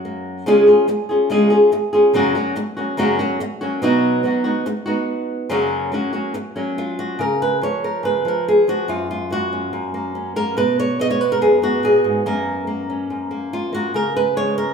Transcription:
0.00 0.46 F#2 medium
0.00 0.44 F#3 medium
0.00 0.47 F#4 medium
0.05 0.44 A#3 soft
0.46 0.66 C#3 medium
0.46 0.66 G#3 medium
0.46 0.67 C#4 medium
0.46 0.67 F4 medium
0.46 0.66 G#4 medium
0.67 0.87 C#4 medium
0.67 0.88 F4 medium
0.67 0.87 G#4 medium
0.88 muted nylon-string guitar stroke medium
1.09 1.30 C#4 soft
1.09 1.30 F4 soft
1.09 1.29 G#4 soft
1.30 1.50 C#3 medium
1.30 1.50 G#3 medium
1.30 1.51 C#4 medium
1.30 1.50 F4 medium
1.30 1.49 G#4 medium
1.50 1.72 C#4 soft
1.50 1.71 F4 medium
1.50 1.71 G#4 medium
1.72 muted nylon-string guitar stroke medium
1.93 2.14 C#4 soft
1.93 2.14 F4 medium
1.93 2.13 G#4 medium
2.13 2.34 F#2 medium
2.13 2.34 C#3 medium
2.13 2.34 F#3 medium
2.13 2.35 A#3 medium
2.13 2.34 C#4 medium
2.13 2.34 F#4 medium
2.35 2.55 F#3 medium
2.35 2.55 A#3 medium
2.35 2.56 C#4 medium
2.35 2.55 F#4 medium
2.56 muted nylon-string guitar stroke medium
2.77 2.97 F#3 soft
2.77 2.97 A#3 soft
2.77 2.97 C#4 soft
2.77 2.97 F#4 medium
2.97 3.18 F#2 medium
2.97 3.18 C#3 medium
2.97 3.19 F#3 medium
2.97 3.19 A#3 medium
2.97 3.19 C#4 medium
2.97 3.18 F#4 medium
3.19 3.39 F#3 medium
3.19 3.40 A#3 medium
3.19 3.40 C#4 medium
3.19 3.39 F#4 medium
3.40 muted nylon-string guitar stroke medium
3.61 3.81 F#3 soft
3.61 3.82 A#3 medium
3.61 3.82 C#4 medium
3.61 3.81 F#4 medium
3.82 4.23 B2 medium
3.82 4.22 F#3 medium
3.82 4.23 B3 medium
3.82 4.23 D#4 medium
3.82 4.24 F#4 medium
4.23 4.44 F#3 medium
4.23 4.44 B3 medium
4.23 4.44 D#4 medium
4.23 4.43 F#4 medium
4.44 4.66 B3 soft
4.44 4.65 D#4 soft
4.44 4.65 F#4 medium
4.66 muted nylon-string guitar stroke medium
4.86 5.50 B3 medium
4.86 5.50 D#4 medium
4.86 5.49 F#4 medium
5.49 5.91 F#2 medium
5.49 5.91 C#3 medium
5.49 5.91 F#3 medium
5.49 5.92 A#3 medium
5.49 5.92 C#4 medium
5.49 5.92 F#4 medium
5.92 6.13 F#3 medium
5.92 6.13 A#3 medium
5.92 6.12 C#4 medium
5.92 6.11 F#4 medium
6.13 6.33 F#3 soft
6.13 6.34 A#3 soft
6.13 6.34 C#4 soft
6.13 6.34 F#4 medium
6.34 muted nylon-string guitar stroke medium
6.56 7.19 F#3 medium
6.56 6.78 A#3 medium
6.56 7.18 C#4 medium
6.78 7.20 F4 medium
6.99 7.20 F#4 medium
7.19 7.61 C#3 medium
7.19 7.83 A#4 medium
7.42 7.62 B4 medium
7.62 8.24 F3 medium
7.62 8.05 C#5 medium
7.84 8.26 A#4 medium
8.03 8.25 C#3 medium
8.03 8.68 B4 medium
8.25 8.66 F3 medium
8.25 8.48 A#4 medium
8.48 8.89 G#4 medium
8.68 8.86 F3 medium
8.68 8.89 F#4 medium
8.88 9.72 F#2 medium
8.88 9.10 F4 medium
9.11 9.73 F4 medium
9.30 9.93 A#3 medium
9.30 10.36 F#4 medium
9.53 10.14 C#4 soft
9.73 10.57 F#2 medium
9.94 10.35 A#3 medium
10.15 10.55 C#4 soft
10.36 10.55 A#3 medium
10.36 10.57 A#4 loud
10.57 11.41 B2 medium
10.57 10.78 B4 medium
10.79 11.00 C#5 loud
10.99 11.61 B3 medium
10.99 11.10 D#5 loud
11.11 11.21 C#5 medium
11.21 11.63 B4 medium
11.32 11.41 A#4 medium
11.41 11.83 F#2 medium
11.41 11.83 G#4 medium
11.62 12.23 B3 medium
11.62 12.26 F#4 medium
11.83 12.04 A#2 medium
11.83 12.26 G#4 medium
12.04 12.26 G#2 medium
12.26 13.09 F#2 medium
12.26 12.66 A#3 medium
12.26 12.89 C#4 soft
12.26 13.53 A#4 medium
12.67 13.30 A#3 medium
12.90 14.19 C#4 soft
13.10 13.94 F#2 medium
13.31 13.71 A#3 medium
13.53 13.95 F4 medium
13.73 13.92 A#3 medium
13.73 13.95 F#4 medium
13.94 14.74 C#3 medium
13.94 14.16 A#4 medium
14.16 14.37 B4 medium
14.36 14.74 G#3 medium
14.36 14.57 C#5 loud
14.58 14.74 A#4 medium

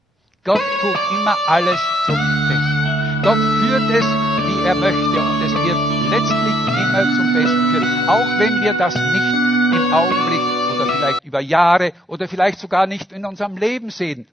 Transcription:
0.56 0.92 C#5 soft
0.96 1.74 D5 soft
1.72 2.07 E5 medium
2.08 4.37 D2 soft
2.08 3.23 F#5 medium
2.48 4.76 D3 soft
2.85 3.61 E4 soft
3.24 4.00 A3 soft
3.24 4.02 E5 medium
3.62 5.13 E4 soft
4.00 5.52 A3 soft
4.00 4.39 C#5 soft
4.38 6.66 D2 soft
4.38 5.17 D5 soft
4.76 8.26 D3 soft
5.14 5.89 E4 soft
5.14 5.51 C#5 medium
5.52 6.28 A3 soft
5.52 6.26 D5 soft
5.90 6.67 E4 soft
6.28 6.70 A3 soft
6.28 6.68 E5 medium
6.67 8.57 B2 soft
6.67 7.45 F#5 medium
7.04 8.95 D4 soft
7.43 8.18 B4 soft
7.43 7.83 E5 medium
7.80 8.56 F#4 soft
7.80 8.95 F#5 medium
8.18 9.71 B4 soft
8.57 10.09 F#4 soft
8.95 10.86 B2 soft
8.95 9.74 F#5 medium
9.33 11.19 D4 soft
9.71 10.46 B4 soft
9.71 10.12 C#5 medium
10.09 10.85 F#4 soft
10.09 10.90 D5 medium
10.47 11.19 B4 soft
10.85 11.19 F#4 soft
10.85 11.19 E5 medium

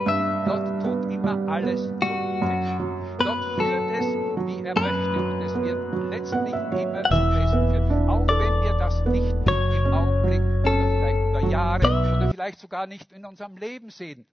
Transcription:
0.00 0.46 G3 soft
0.00 0.84 B3 soft
0.06 2.37 G2 medium
0.06 0.92 E5 medium
0.46 1.22 G3 soft
0.84 1.62 B3 soft
1.24 2.01 G3 soft
1.63 2.39 B3 soft
2.02 2.40 G3 soft
2.02 2.77 F#4 medium
2.42 4.73 F#2 medium
2.80 3.56 F#3 soft
3.19 3.97 B3 soft
3.19 3.60 B4 medium
3.57 4.35 F#3 soft
3.57 4.34 A4 medium
3.98 5.51 B3 soft
4.37 5.14 F#3 soft
4.76 7.07 F#2 medium
4.76 6.69 B4 medium
5.16 5.91 F#3 soft
5.55 6.31 B3 soft
5.93 6.71 F#3 soft
6.32 7.09 B3 soft
6.32 6.51 F#5 medium
6.53 6.71 E5 soft
6.72 7.10 F#3 soft
6.72 7.08 C#5 medium
7.05 7.11 F#5 medium
7.11 9.42 E1 medium
7.11 9.43 E3 medium
7.11 8.28 E5 medium
7.53 9.04 B3 soft
7.90 9.43 D4 soft
8.29 9.44 A4 soft
8.29 9.03 D5 medium
9.06 9.45 B3 soft
9.46 11.78 F#1 medium
9.46 10.22 F#3 medium
9.46 10.69 C#5 medium
9.85 10.62 C#4 soft
10.24 11.41 F#3 soft
10.64 11.78 C#4 medium
10.64 11.50 A4 medium
11.43 11.81 F#3 soft
11.82 12.32 B1 medium
11.82 12.32 B3 medium
11.82 12.32 E5 medium
12.21 12.32 F#4 soft

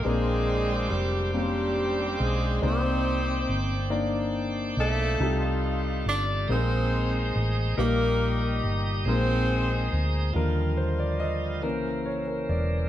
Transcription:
0.00 0.88 G#3 medium
0.00 5.16 C5 medium
0.00 2.59 F5 soft
0.00 5.16 G5 medium
0.00 2.60 D6 medium
0.05 0.87 A#1 medium
0.05 1.30 A#2 medium
0.05 0.83 G#3 medium
0.05 0.84 C4 medium
0.05 1.31 C4 medium
0.05 0.84 D4 medium
0.05 1.31 D4 medium
0.05 0.93 G#4 medium
0.05 0.84 A#4 medium
0.89 2.16 F1 medium
0.89 1.30 G3 medium
0.94 1.35 G4 medium
1.33 2.21 G3 medium
1.33 2.12 A#3 medium
1.33 2.13 C4 medium
1.33 2.60 C4 medium
1.33 1.41 C#4 soft
1.33 2.60 D4 medium
1.33 2.06 G4 medium
1.33 2.13 C5 medium
1.41 2.16 D4 medium
2.19 2.60 B1 medium
2.19 2.67 G#3 medium
2.19 2.61 G#4 medium
2.62 3.45 C2 loud
2.62 3.87 C3 medium
2.62 3.41 A#3 medium
2.62 3.93 C4 medium
2.62 3.41 D#4 medium
2.62 3.89 D#4 medium
2.62 3.89 G4 medium
2.62 3.41 C5 medium
2.62 3.93 C5 medium
2.62 3.41 D5 medium
2.62 5.18 D5 medium
2.62 5.18 D6 medium
3.49 4.74 G1 medium
3.90 4.69 A#3 medium
3.90 4.69 D4 medium
3.90 4.69 D#4 medium
3.90 4.70 D5 medium
4.77 5.17 B1 medium
4.77 5.60 A3 loud
4.77 6.03 D#4 medium
4.77 6.03 F4 medium
4.77 5.60 A4 loud
5.20 6.02 C2 medium
5.20 6.45 C3 medium
5.20 5.99 G3 medium
5.20 5.99 D#4 medium
5.20 5.99 F4 medium
5.20 6.48 G4 soft
5.20 5.99 A4 medium
5.20 6.48 F5 soft
5.20 6.48 A5 soft
6.06 6.46 G1 medium
6.06 6.25 D4 medium
6.06 6.47 D5 medium
6.48 7.31 A#1 medium
6.48 7.28 G#3 medium
6.48 7.74 A#3 medium
6.48 7.28 C4 medium
6.48 7.32 C4 medium
6.48 7.28 D#4 medium
6.48 7.75 D#4 medium
6.48 7.76 G#4 medium
6.48 7.75 G#4 medium
6.48 7.28 A#4 medium
6.48 7.76 C5 medium
6.48 7.36 C5 loud
6.48 10.31 A#5 medium
6.48 7.76 D#6 medium
7.35 7.75 A1 medium
7.77 8.60 A#1 medium
7.77 9.03 A#2 medium
7.77 8.56 G3 medium
7.77 8.56 A#3 medium
7.77 8.61 A#3 loud
7.77 9.02 D#4 medium
7.77 8.56 D#4 medium
7.77 9.02 G4 medium
7.77 9.05 G4 medium
7.77 8.60 A#4 loud
7.77 8.57 A#4 medium
7.77 9.05 D#5 medium
7.77 9.04 D#6 medium
8.64 9.03 G1 medium
9.05 9.88 A#1 medium
9.05 10.32 A#2 medium
9.05 9.85 G#3 medium
9.05 9.85 C4 medium
9.05 10.00 C4 loud
9.05 10.32 D#4 medium
9.05 9.86 D#4 medium
9.05 10.33 G#4 medium
9.05 10.31 G#4 medium
9.05 9.86 A#4 medium
9.05 10.33 C5 medium
9.05 9.99 C5 loud
9.05 10.33 D#6 medium
9.93 10.32 D2 medium
10.33 11.64 D#2 medium
10.33 11.61 D3 medium
10.33 11.60 F3 soft
10.33 11.62 G3 medium
10.33 11.61 G3 soft
10.33 11.62 F4 medium
10.33 10.80 A#4 medium
10.33 11.62 D#5 medium
10.33 11.62 F5 medium
10.77 11.00 C5 medium
11.00 11.20 D5 medium
11.20 11.65 D#5 medium
11.62 12.46 C2 medium
11.62 12.88 C#3 soft
11.62 12.88 E3 medium
11.62 12.20 E3 medium
11.62 12.21 A#3 soft
11.62 12.21 C#4 medium
11.62 12.88 A#4 medium
11.62 12.08 A#4 medium
11.62 12.88 C5 medium
12.06 12.11 C#5 medium
12.28 12.50 A#4 medium
12.49 12.88 E1 medium
12.49 12.88 D5 medium

